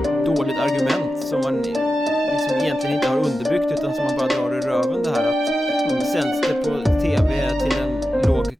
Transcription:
<<
  \new Staff \with { instrumentName = "Violin section" } { \time 4/4 \key bes \major \tempo 4 = 141 r4 bes''4 r2 | a''2~ a''8 g''8 r4 | r4 a''4 r2 | g''2~ g''8 fis''8 r4 |
r4 bes''4 r2 | }
  \new Staff \with { instrumentName = "Grand piano" } { \time 4/4 \key bes \major <d' d''>8. <ees' ees''>8 <d' d''>8 <c' c''>16 <d' d''>8. <d' d''>16 <c' c''>8 <bes bes'>8 | <d' d''>8. <ees' ees''>8 <d' d''>8 <c' c''>16 <d' d''>8. <d' d''>16 <c' c''>8 <bes bes'>8 | <d' d''>8. <ees' ees''>8 <d' d''>8 <c' c''>16 <d' d''>8. <d' d''>16 <c' c''>8 <bes bes'>8 | <d' d''>8. <ees' ees''>8 <d' d''>8 <c' c''>16 <d' d''>8. <d' d''>16 <c' c''>8 <bes bes'>8 |
<d' d''>8. <ees' ees''>8 <d' d''>8 <c' c''>16 <d' d''>8. <d' d''>16 <c' c''>8 <bes bes'>8 | }
  \new Staff \with { instrumentName = "808-style bass" } { \clef bass \time 4/4 \key bes \major r1 | r1 | r1 | r1 |
g,,8 g,16 g,,2~ g,,8 g,,8. | }
  \new DrumStaff \with { instrumentName = "Drums" } \drummode { \time 4/4 hh8. hh16 r8 hh16 hh16 sn8. hh16 r16 hh8 hh16 | hh8. hh16 r8 hh16 hh16 hh8 hh8 sn8 hho8 | hh8. hh16 r8 hh16 hh16 sn8. hh16 r16 hh8 hh16 | hh8. hh16 r8 hh16 hh16 hh8 hh8 sn8 hh8 |
<hh bd>8. <hh bd>16 r8 hh16 hh16 sn8. hh16 r16 <hh bd>8 hh16 | }
>>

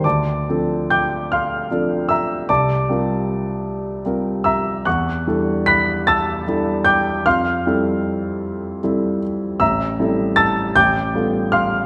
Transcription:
\new Staff \with { instrumentName = "Grand piano" } { \time 6/8 \key d \minor \tempo 4. = 51 << { <d'' a'' d'''>4 <g'' d''' g'''>8 <f'' c''' f'''>4 <e'' bes'' e'''>8 | <d'' a'' d'''>2~ <d'' a'' d'''>8 <e'' bes'' e'''>8 | <fis'' cis''' fis'''>4 <b'' fis''' b'''>8 <a'' e''' a'''>4 <g'' d''' g'''>8 | <f'' c''' f'''>2~ <f'' c''' f'''>8 r8 |
<e'' bes'' e'''>4 <a'' e''' a'''>8 <g'' d''' g'''>4 <f'' c''' f'''>8 | } \\ { d,8 <f c' d' a'>4. <f c' d' a'>4 | c,8 <g c' f' bes'>4. <g c' f' bes'>4 | e,8 <g d' e' a'>4. <g d' e' a'>4 | f,8 <g c' e' a'>4. <g c' e' a'>4 |
a,,8 <g c' e' a'>4 a,,8 <g b f' a'>4 | } >> }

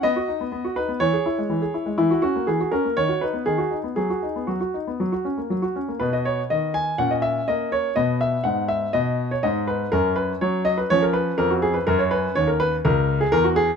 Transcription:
<<
  \new Staff \with { instrumentName = "Grand piano" } { \time 4/4 \key b \major \tempo 4 = 123 << { dis''4. b'8 cis''2 | e'8 fis'8 gis'8 ais'8 cis''8 b'8 gis'4 | gis'4 fis'2~ fis'8 r8 | b'16 dis''16 cis''8 dis''8 gis''8 fis''16 dis''16 e''8 dis''8 cis''8 |
dis''8 e''8 fis''8 e''8 dis''8. cis''16 dis''8 b'8 | ais'8 b'8 cis''8 dis''16 b'16 cis''16 ais'16 b'8 ais'16 fis'16 gis'16 b'16 | ais'16 cis''16 b'8 cis''16 ais'16 b'8 ais'8. gis'16 ais'16 fis'16 gis'8 | } \\ { r1 | r1 | r1 | b2 cis'2 |
b1 | cis'2 cis'2 | cis'1 | } >> }
  \new Staff \with { instrumentName = "Grand piano" } { \time 4/4 \key b \major b16 fis'16 dis'16 b16 b16 fis'16 dis'16 b16 e16 gis'16 e'16 gis16 e16 gis'16 e'16 gis16 | e16 fis'16 cis'16 ais16 e16 fis'16 cis'16 ais16 dis16 fis'16 dis'16 b16 dis16 fis'16 dis'16 b16 | fis16 fis'16 dis'16 b16 fis16 fis'16 dis'16 b16 fis16 fis'16 cis'16 ais16 fis16 fis'16 cis'16 ais16 | b,4 dis4 ais,4 ais4 |
b,4 gis,4 b,4 gis,4 | fis,4 fis4 eis4 eis,4 | fis,4 dis,4 cis,4 e,4 | }
>>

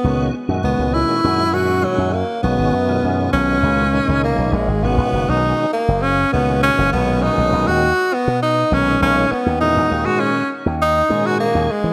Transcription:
<<
  \new Staff \with { instrumentName = "Tenor saxophone" } { \time 4/4 \key des \mixolydian \tempo 4 = 100 ces'8 r8 ces'8 fes'4 ges'8 ges8 bes8 | ces'4. des'4. bes8 aes8 | \key gis \dorian b8. dis'8. ais8 cis'8 b8 cis'8 b8 | dis'8. fis'8. b8 dis'8 cis'8 cis'8 b8 |
dis'8. fis'16 cis'8 r8 dis'8. fis'16 ais8 gis8 | }
  \new Staff \with { instrumentName = "Tonewheel organ" } { \clef bass \time 4/4 \key des \mixolydian <bes, ees aes des' ges'>8 r16 <bes, ees aes des' ges'>4~ <bes, ees aes des' ges'>16 <bes, ees aes des' ges'>8 <bes, ees aes des' ges'>4 r8 | <ces ees aes des' ges'>8 r16 <ces ees aes des' f'>4~ <ces ees aes des' f'>16 <bes, ees aes des' ges'>8 <bes, ees aes des' ees'>4 r8 | \key gis \dorian <b, dis gis cis' fis'>4. r4 <ais, dis gis cis' fis'>4 <ais, dis gis cis' fis'>8~ | <ais, dis gis cis' fis'>4 r4. <ais, dis gis cis' dis'>4 r8 |
<ais, dis gis cis' fis'>4. r4 <ais, dis gis cis' gis'>4 r8 | }
  \new Staff \with { instrumentName = "Slap bass" } { \clef bass \time 4/4 \key des \mixolydian des,8 r16 ges,16 des,16 des,8 r16 ges,4~ ges,16 ges,8 r16 | ces,16 aes,,16 ges,8 ges,8 ces,8 des,8. des,8 ces,16 bes,,16 aes,,16 | \key gis \dorian gis,,16 gis,,16 fis,,16 b,,8 r8 fis,,8. cis,8. fis,,16 b,,8~ | b,,16 b,,16 b,,16 dis,8 r8 b,8. b,,8 b,,8 r16 dis,16 |
e,16 e,16 dis,16 gis,8 r8 dis,8. gis,8. dis,16 r16 e16 | }
>>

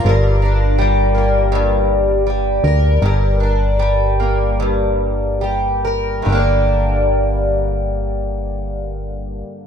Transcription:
<<
  \new Staff \with { instrumentName = "Twelve-string acoustic guitar" } { \clef bass \time 4/4 \key g \minor \tempo 4 = 74 <g, bes'>8 d'8 g8 bes8 g,4 g8 bes'8 | <g, bes'>8 d'8 g8 bes8 g,4 g8 bes'8 | <g, d g bes d' bes'>1 | }
  \new Staff \with { instrumentName = "FM bass" } { \clef bass \time 4/4 \key g \minor g,,2.~ g,,8 d,8 | g,,1 | g,,1 | }
>>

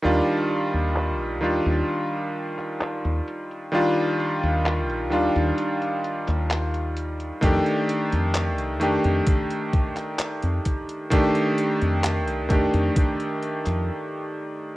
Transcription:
<<
  \new Staff \with { instrumentName = "Electric grand piano" } { \time 4/4 \key ees \lydian \tempo 4 = 65 <ees g d' f'>4. <ees g d' f'>2~ <ees g d' f'>8 | <ees g d' f'>4. <ees g d' f'>2~ <ees g d' f'>8 | <ees a d' g'>4. <ees a d' g'>2~ <ees a d' g'>8 | <ees a d' g'>4. <ees a d' g'>2~ <ees a d' g'>8 | }
  \new Staff \with { instrumentName = "Fretless electric bass" } { \clef bass \time 4/4 \key ees \lydian ees,16 r8 ees,8 bes,,16 ees,16 ees,16 r4 r16 ees,16 r8 | r8. ees,8 bes,,16 ees,16 ees,16 r8. ees,4 r16 | f,16 r8 f,8 c,16 f,16 f,16 r4 r16 f,16 r8 | r8. f,8 c,16 f,16 f,16 r8. f,16 r4 | }
  \new DrumStaff \with { instrumentName = "Drums" } \drummode { \time 4/4 r4 <hc hh>16 hh8. hh16 hh16 hh16 <hc hh>16 <hc hh>16 hh16 hh16 hh16 | hh16 hh16 hh16 hh16 <hc hh>16 hh16 hh16 hh16 hh16 hh16 hh16 <hc hh>16 <hc hh>16 hh16 hh16 hh16 | <hh bd>16 hh16 hh16 hh16 <hc hh>16 hh16 hh16 hh16 <hh bd>16 hh16 <hh bd>16 <hc hh>16 <hc hh>16 hh16 <hh bd>16 hh16 | <hh bd>16 hh16 hh16 hh16 <hc hh>16 hh16 <hh bd>16 hh16 <hh bd>16 hh16 hh16 <hc hh>16 r4 | }
>>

